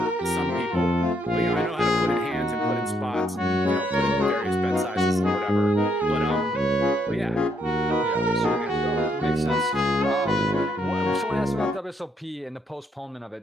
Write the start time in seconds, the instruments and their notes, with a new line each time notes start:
Already playing: erhu A#4
0.00 trumpet A#4
0.19 tuba F2, erhu G4, trumpet A#4
0.48 accordion A3 C4 F4, trumpet A#4
0.71 tuba F2, erhu F4, trumpet A4
1.01 accordion A3 C4 F4
1.24 tuba A#1, trumpet F4, erhu G#4
1.53 accordion A#3 D#4 F4, trumpet F#4
1.77 tuba A#1, erhu F4, trumpet G#4
2.06 accordion A#3 D4 F4, trumpet G#4
2.31 tuba D#2, erhu D#4, trumpet F#4
2.59 tuba A#2, accordion A#3 D#4 F#4
2.85 tuba G#2
3.12 tuba F#2, accordion A#3 D#4 F#4
3.37 tuba F#2, trumpet F#4, erhu C#5
3.65 accordion G#3 C#4 F#4, trumpet B4
3.91 tuba C#2, trumpet A#4
4.18 accordion G#3 C#4 F#4, trumpet G#4
4.44 tuba F#2, trumpet F#4, erhu F#4
4.70 accordion B3 D#4 F#4, trumpet F4
4.96 tuba F#2, trumpet F#4
5.24 accordion B3 D#4 F#4, trumpet G#4
5.48 tuba G#2, erhu G#4
5.76 accordion B3 D#4 G#4, trumpet A#4
6.00 tuba D#2, trumpet G#4
6.28 accordion B3 D#4 G#4, trumpet B4
6.54 tuba C#2, erhu B4, trumpet C#5
6.81 accordion C#4 F4 G#4
7.07 tuba A#1
7.35 accordion C#4 F4 G#4
7.60 tuba D#2, trumpet F#4, erhu A#4
7.89 accordion A#3 D#4 F#4, trumpet B4
8.15 tuba A#1, trumpet A#4
8.43 accordion A#3 D#4 F#4, trumpet G#4
8.67 tuba D#2, trumpet F#4, erhu G#4
8.95 accordion B3 D#4 F#4, trumpet F4
9.20 tuba D#2, erhu F#4, trumpet F#4
9.47 accordion B3 D#4 F#4, trumpet B4
9.73 tuba C#2, erhu F4, trumpet G#4
9.99 accordion G#3 C#4 F4
10.03 trumpet C#5
10.25 tuba G#1, trumpet B4
10.51 accordion G#3 C#4 F4, trumpet B4
10.78 tuba F#2, erhu F#4, trumpet A#4
11.04 accordion A#3 C#4 F#4
11.30 tuba C#2, erhu F4
11.57 accordion A#3 C#4 F#4